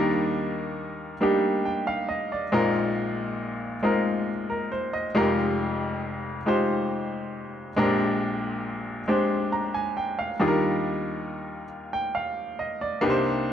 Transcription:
upright piano
Already playing: D#2 D#3 G3 A#3 D4 D#4 A#4 G5
1.21 G3 A#3 D4 D#4 G4
1.65 G5
1.87 F5
2.09 D#5
2.32 D5
2.52 A#1 A#2 G#3 C4 D#4 F4 A#4
3.83 G#3 C4 D#4 F4 A#4
4.50 A#4
4.72 C5
4.93 D#5
5.15 F1 F2 G#3 D#4 F4 G4 A#4
6.46 G#3 D#4 F4 G4 C5
7.76 A#1 A#2 G#3 C4 D4 G4 A#4
9.08 G#3 C4 D4 G4 C5
9.52 A#5
9.74 G#5
9.97 G5
10.19 F5
10.39 D#2 D#3 G3 D4 D#4 F4 G#4
10.48 A#4
11.93 G5
12.15 F5
12.59 D#5
12.81 D5
13.01 C2 C3 A#3 D4 D#4 G4 B4
13.10 C5

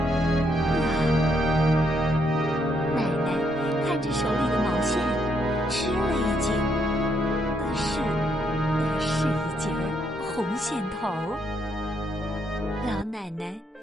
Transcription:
pipe organ
Already playing: E1 E2 G#3 C#4 G#4
0.00 G#5
0.44 D#1 D#2 A#3 D#4 G4 G5
1.75 D#5
2.19 C#3 A#3 D#4 G4 D#5
2.63 G4
3.07 A#4
3.99 B1 B2 G#3 D#4 G#4 D#5
5.31 B4
5.76 C#1 C#2 G#3 E4 G#4 C#5
7.10 B4
7.55 D#1 D#2 G#3 D#4 G#4 A#4
9.41 D#1 D#2 A#3 D#4 G4
9.87 E4
10.09 G4
10.33 G#4
11.27 G#1 G#2 D#5
11.49 D#4
11.72 G#4
11.95 D#4
12.18 E4
12.39 D#4
12.61 G#4 B4
12.83 D#4

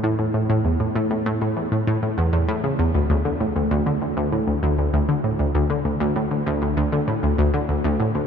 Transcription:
synth arpeggio sound
0.04 A2
0.19 A2
0.34 A2
0.50 A2
0.65 E2
0.80 A2
0.95 A2
1.11 A2
1.26 A2
1.41 A2
1.57 E2
1.72 A2
1.87 A2
2.03 A2
2.18 E2
2.33 E2
2.48 A2
2.64 C#3
2.79 E2
2.95 D2
3.10 D2
3.25 D3
3.40 A2
3.56 D2
3.71 D2
3.86 D3
4.02 D2
4.17 D2
4.32 A2
4.47 D2
4.63 D2
4.78 D2
4.94 D2
5.09 D3
5.24 A2
5.39 D2
5.55 D2
5.70 D3
5.85 D2
6.00 D2
6.16 A2
6.31 D2
6.47 D2
6.62 D2
6.77 D2
6.92 D3
7.08 A2
7.23 D2
7.38 D2
7.54 D3
7.69 D2
7.84 D2
8.00 A2
8.15 D2

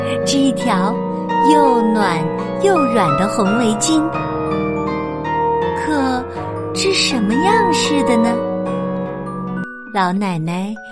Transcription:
harp
Already playing: G#1 B3 D#4 G#4 C#5 D#5 G#5 C#6 D#6
0.23 F#3
0.60 A#3 B4 B5
0.95 D#4
1.29 A#3 A#4 A#5
1.62 F#3 G#4
1.67 G#5
2.01 B1 B4 B5
2.38 G#3 C#5 C#6
2.75 C#4 D#5 D#6
3.07 D#4 E5 E6
3.45 C#2 F5 F6
3.79 C#4 D#4
4.12 D#1 D#2 D#5 D#6
4.50 G3 D5 D6
4.86 C4 C5 C6
5.24 F4 A#4 A#5
5.61 F2 A4 A5
5.98 C4 F4
6.35 G#1 G#2
6.74 F#3
7.10 B3 G#4 G#5
7.32 A#4 A#5
7.48 D#4 B4 B5
7.84 B3 C#5 C#6
8.08 B4 B5
8.25 F#3 F#4 F#5
8.65 C#2 G#4 G#5
9.06 F#3
9.47 B3

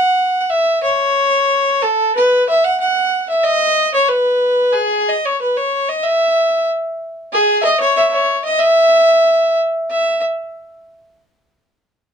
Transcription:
fiddle
Already playing: F#5
0.41 F#5
0.50 E5
0.83 C#5
1.82 A4
2.15 B4
2.49 E5
2.64 F#5
2.80 F#5
3.29 E5
3.43 D#5
3.94 C#5
4.08 B4
4.72 G#4
5.09 D#5
5.25 C#5
5.41 B4
5.57 C#5
5.89 D#5
6.03 E5
7.33 G#4
7.61 D#5 E5
7.80 C#5
7.97 E5
8.12 C#5
8.45 D#5
8.59 E5
9.90 E5

